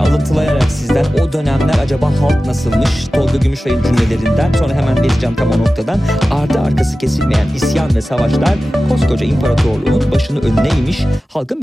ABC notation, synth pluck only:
X:1
M:4/4
L:1/16
Q:1/4=107
K:G
V:1 name="Synth pluck"
e2 z d2 z B z d z2 e2 z3 | g2 z e2 z d z3 d z3 d z | e2 z d2 z c z d z2 e2 z3 | f2 z e2 z d z3 d z3 d z |
e2 z d2 z B z d z2 e2 z3 |]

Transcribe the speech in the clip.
alıntılayarak sizden o dönemler acaba halk nasılmış Tolga Gümüşay'ın cümlelerinden sonra hemen vereceğim tam o noktadan ardı arkası kesilmeyen isyan ve savaşlar koskoca imparatorluğunun başını önüne eğmiş halkın